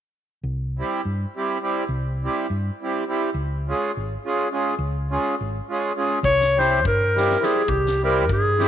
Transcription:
0.43 0.81 C2 medium
0.79 1.01 G3 soft
0.79 1.01 C4 soft
0.79 1.01 E4 soft
0.79 1.02 G4 medium
1.05 1.24 G2 medium
1.36 1.58 G3 medium
1.36 1.58 C4 soft
1.36 1.58 E4 soft
1.36 1.58 G4 medium
1.61 1.83 G3 soft
1.61 1.84 C4 soft
1.61 1.84 E4 soft
1.61 1.84 G4 medium
1.89 2.26 C2 medium
2.24 2.46 G3 medium
2.24 2.46 C4 soft
2.24 2.46 E4 soft
2.24 2.47 G4 medium
2.50 2.69 G2 medium
2.82 3.03 G3 medium
2.82 3.04 C4 soft
2.82 3.04 E4 soft
2.82 3.04 G4 medium
3.07 3.29 G3 medium
3.07 3.29 C4 soft
3.07 3.30 E4 soft
3.07 3.30 G4 medium
3.34 3.72 C#2 medium
3.68 3.91 G#3 medium
3.68 3.91 C#4 soft
3.68 3.91 F4 medium
3.68 3.92 G#4 medium
3.97 4.16 G#1 medium
4.25 4.48 G#3 medium
4.25 4.48 C#4 soft
4.25 4.48 F4 medium
4.25 4.49 G#4 medium
4.51 4.74 G#3 soft
4.51 4.74 C#4 soft
4.51 4.74 F4 soft
4.51 4.75 G#4 medium
4.79 5.16 C#2 medium
5.11 5.35 G#3 medium
5.11 5.35 C#4 medium
5.11 5.35 F4 soft
5.11 5.35 G#4 medium
5.41 5.59 G#1 medium
5.69 5.92 G#3 soft
5.69 5.92 C#4 soft
5.69 5.92 F4 medium
5.69 5.93 G#4 medium
5.96 6.18 G#3 medium
5.96 6.19 C#4 soft
5.96 6.19 F4 soft
5.96 6.19 G#4 medium
6.23 6.86 C2 medium
6.23 6.61 C#5 loud
6.23 kick medium
6.41 snare soft
6.56 6.79 G3 medium
6.56 6.80 C4 soft
6.56 6.80 E4 medium
6.56 6.80 G4 medium
6.56 6.86 C5 medium
6.56 snare soft
6.85 7.35 G2 medium
6.85 7.46 A#4 medium
6.85 kick medium
7.14 7.37 G3 medium
7.14 7.37 C4 soft
7.14 7.37 E4 soft
7.14 7.38 G4 medium
7.14 snare soft
7.30 snare soft
7.40 7.62 G3 medium
7.40 7.63 C4 medium
7.40 7.63 E4 soft
7.40 7.63 G4 medium
7.40 7.71 G#4 medium
7.40 snare soft
7.68 8.29 C2 loud
7.68 8.03 G4 medium
7.68 kick medium
7.86 snare soft
8.02 8.24 G3 medium
8.02 8.24 C4 medium
8.02 8.25 E4 soft
8.02 8.25 G4 medium
8.02 8.29 A#4 medium
8.29 8.67 G2 medium
8.29 8.67 G#4 medium
8.29 kick medium
8.57 8.67 G3 medium
8.57 8.67 C4 soft
8.57 8.67 E4 medium
8.57 8.67 G4 medium
8.57 snare soft

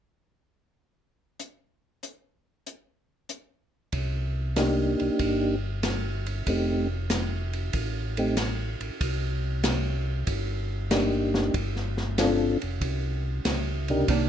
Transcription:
1.40 closed hi-hat soft
2.03 closed hi-hat soft
2.67 closed hi-hat soft
3.29 closed hi-hat soft
3.92 4.96 C2 medium
3.92 kick soft
3.92 ride soft
4.56 5.55 A#3 medium
4.56 5.55 D4 soft
4.56 5.56 D#4 soft
4.56 5.56 G4 medium
4.56 snare soft
4.56 hi-hat pedal soft
4.56 ride soft
4.99 5.10 C2 soft
4.99 ride soft
5.19 6.43 G1 medium
5.19 kick soft
5.19 ride soft
5.83 snare soft
5.83 hi-hat pedal soft
5.83 ride soft
6.26 ride soft
6.47 7.70 F1 medium
6.47 6.87 A3 soft
6.47 6.87 C4 soft
6.47 6.87 D#4 soft
6.47 6.88 G4 soft
6.47 kick soft
6.47 ride soft
7.10 snare medium
7.10 hi-hat pedal soft
7.10 ride soft
7.53 ride soft
7.73 8.77 A1 medium
7.73 kick soft
7.73 ride soft
8.17 8.36 A3 soft
8.17 8.36 C4 soft
8.17 8.36 D#4 soft
8.17 8.36 G4 medium
8.17 ride soft
8.37 snare soft
8.37 hi-hat pedal medium
8.37 ride soft
8.81 8.91 A1 soft
8.81 ride soft
9.01 10.24 C2 medium
9.01 kick soft
9.01 ride medium
9.63 snare medium
9.63 hi-hat pedal medium
9.63 ride medium
10.27 11.50 G1 medium
10.27 kick soft
10.27 ride soft
10.91 11.55 A#3 soft
10.91 11.55 D4 soft
10.91 11.55 D#4 soft
10.91 11.55 G4 medium
10.91 snare medium
10.91 hi-hat pedal soft
10.91 ride soft
11.34 snare soft
11.54 12.57 G1 medium
11.54 kick soft
11.54 ride soft
11.76 snare soft
11.97 snare soft
12.18 12.58 C4 soft
12.18 12.58 D4 soft
12.18 12.58 F4 soft
12.18 12.58 A4 soft
12.18 snare medium
12.18 hi-hat pedal soft
12.18 ride medium
12.62 12.81 F1 medium
12.62 ride soft
12.81 13.41 C2 medium
12.81 kick soft
12.81 ride soft
13.45 14.05 C#2 medium
13.45 snare soft
13.45 hi-hat pedal soft
13.45 ride medium
13.88 14.07 C3 soft
13.88 14.07 D4 soft
13.88 14.08 D#4 soft
13.88 14.08 G4 soft
13.88 14.08 A#4 medium
13.88 ride soft
14.08 14.28 C2 medium
14.08 14.28 D#3 soft
14.08 14.28 A#3 soft
14.08 14.28 D4 medium
14.08 kick soft
14.08 ride medium

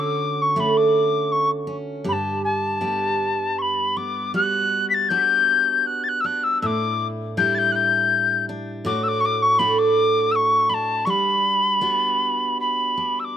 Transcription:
0.00 3.35 D3 medium
0.00 0.56 A3 medium
0.00 0.56 C#4 medium
0.00 0.56 F#4 medium
0.00 0.43 D6 medium
0.41 0.61 C#6 medium
0.56 2.13 A3 medium
0.56 1.66 C#4 medium
0.56 2.05 F#4 medium
0.56 0.78 B5 medium
0.77 1.33 D6 medium
1.32 1.50 C#6 medium
1.67 2.12 C#4 medium
2.04 4.34 G2 medium
2.04 2.82 G4 medium
2.08 2.42 A5 medium
2.08 2.13 B5 medium
2.44 3.60 A5 medium
2.81 4.34 G3 medium
2.81 3.96 B3 medium
2.81 4.34 G4 soft
3.58 3.98 B5 medium
3.58 3.63 C#6 medium
3.97 5.10 B3 soft
3.97 4.35 D6 medium
4.34 6.65 G3 medium
4.34 5.10 F#4 soft
4.34 4.88 F#6 medium
4.89 4.95 B6 medium
4.94 5.10 A6 medium
5.09 6.70 B3 soft
5.09 6.24 D4 medium
5.09 6.63 F#4 medium
5.09 5.88 G6 medium
5.86 6.04 F#6 medium
6.03 6.09 A6 medium
6.08 6.21 F#6 medium
6.20 6.26 E6 medium
6.24 7.37 D4 medium
6.24 6.45 F#6 medium
6.43 6.61 E6 medium
6.61 8.83 A2 medium
6.61 7.37 E4 medium
6.61 6.67 E6 medium
6.66 7.07 D6 medium
7.37 8.93 G3 medium
7.37 8.49 D4 medium
7.37 8.86 E4 medium
7.37 7.55 G6 medium
7.54 7.72 G6 medium
7.54 7.59 A6 medium
7.71 7.76 F#6 medium
7.71 8.45 G6 medium
8.49 9.59 D4 medium
8.85 11.05 A2 medium
8.85 9.60 F#4 medium
8.85 9.04 D6 loud
9.03 9.09 E6 loud
9.08 9.21 D6 loud
9.20 9.26 C#6 loud
9.25 9.43 D6 loud
9.42 9.60 C#6 loud
9.59 11.13 A3 medium
9.59 10.69 D4 medium
9.59 11.07 F#4 medium
9.59 9.80 B5 medium
9.78 10.33 D6 loud
10.31 10.71 C#6 medium
10.31 10.36 E6 medium
10.69 11.81 D4 medium
10.69 10.75 B5 medium
10.74 11.06 A5 medium
11.05 13.36 G3 medium
11.05 11.81 F#4 medium
11.05 11.11 C#6 medium
11.10 12.58 B5 medium
11.81 13.37 B3 medium
11.81 12.96 D4 medium
11.81 13.37 F#4 medium
12.60 13.21 B5 medium
12.97 13.37 D4 soft
13.19 13.25 E6 medium
13.24 13.37 D6 medium

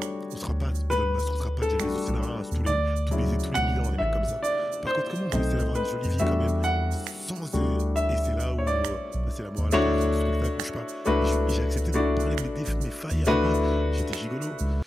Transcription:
0.00 0.21 G3 soft
0.00 0.21 A3 soft
0.00 0.21 D4 soft
0.00 0.22 F#4 medium
0.00 0.42 C#5 medium
0.00 finger snap medium
0.00 shaker medium
0.31 shaker soft
0.48 1.76 D2 medium
0.75 shaker soft
0.90 1.64 B4 medium
0.90 shaker medium
1.19 shaker soft
1.62 2.19 A4 medium
1.62 shaker soft
1.79 1.91 B1 soft
1.79 2.19 G3 soft
1.79 2.19 A3 soft
1.79 2.19 D4 soft
1.79 2.20 F#4 soft
1.79 finger snap medium
1.79 shaker medium
2.07 2.21 B1 medium
2.07 shaker soft
2.23 shaker soft
2.51 2.65 D#2 medium
2.51 shaker soft
2.66 3.40 D2 loud
2.66 3.51 D5 medium
2.66 shaker medium
2.96 shaker soft
3.11 5.28 C#3 soft
3.11 5.28 F#3 soft
3.11 5.28 E4 medium
3.11 shaker soft
3.39 shaker soft
3.54 3.92 C#2 medium
3.54 3.96 F#5 loud
3.54 finger snap medium
3.54 shaker medium
3.84 shaker soft
3.98 4.23 A1 medium
3.98 4.44 E5 medium
4.28 shaker soft
4.43 4.84 D5 medium
4.43 shaker medium
4.72 shaker soft
4.87 5.78 C5 medium
5.15 shaker soft
5.32 5.55 B1 loud
5.32 5.95 A3 medium
5.32 5.95 C4 soft
5.32 5.95 D#4 medium
5.32 finger snap medium
5.32 shaker medium
5.60 5.74 C2 medium
5.60 shaker soft
5.75 6.21 B4 medium
5.75 shaker soft
6.03 6.18 F2 medium
6.03 shaker soft
6.18 6.93 E2 loud
6.18 7.51 G3 medium
6.18 7.52 A3 soft
6.18 7.52 D4 soft
6.18 7.52 F#4 medium
6.18 6.65 E5 medium
6.18 shaker medium
6.48 shaker soft
6.63 7.48 F#5 medium
6.63 shaker soft
6.91 shaker soft
7.07 finger snap medium
7.07 shaker medium
7.35 shaker soft
7.52 8.81 D2 medium
7.52 7.93 G3 soft
7.52 7.93 A3 soft
7.52 7.93 D4 soft
7.52 7.93 F#4 soft
7.52 shaker soft
7.80 shaker soft
7.96 8.61 E5 medium
7.96 shaker medium
8.24 shaker soft
8.40 shaker soft
8.58 8.68 C#5 medium
8.67 9.24 D5 medium
8.67 shaker soft
8.85 8.97 B1 soft
8.85 finger snap medium
8.85 shaker medium
9.12 9.27 B1 medium
9.12 shaker soft
9.57 9.71 D#2 medium
9.57 shaker soft
9.71 10.46 D2 loud
9.71 10.83 A3 loud
9.71 10.83 D4 loud
9.71 10.83 E4 loud
9.71 10.83 F#4 loud
9.71 10.84 C#5 loud
9.71 shaker medium
10.01 shaker medium
10.44 shaker soft
10.60 finger snap medium
10.60 shaker medium
10.88 shaker medium
11.05 12.35 C#2 medium
11.05 11.80 A3 medium
11.05 11.80 D4 medium
11.05 11.81 E4 medium
11.05 11.81 F#4 medium
11.05 11.81 B4 loud
11.05 shaker soft
11.32 shaker soft
11.49 shaker medium
11.77 shaker medium
11.93 13.04 A3 medium
11.93 13.04 D4 medium
11.93 13.04 E4 medium
11.93 13.04 F#4 medium
11.93 13.05 D5 medium
11.93 shaker medium
12.20 shaker soft
12.38 12.50 A1 soft
12.38 finger snap medium
12.38 shaker medium
12.66 12.80 A1 medium
12.66 shaker soft
12.81 shaker soft
13.10 13.24 D#2 medium
13.10 shaker soft
13.25 13.99 D2 loud
13.25 14.52 A3 loud
13.25 14.52 D4 loud
13.25 14.52 E4 loud
13.25 14.52 F#4 loud
13.25 14.53 B4 loud
13.25 shaker medium
13.54 shaker medium
13.98 shaker soft
14.13 finger snap medium
14.13 shaker medium
14.42 shaker soft
14.59 14.83 C#2 medium
14.59 shaker soft

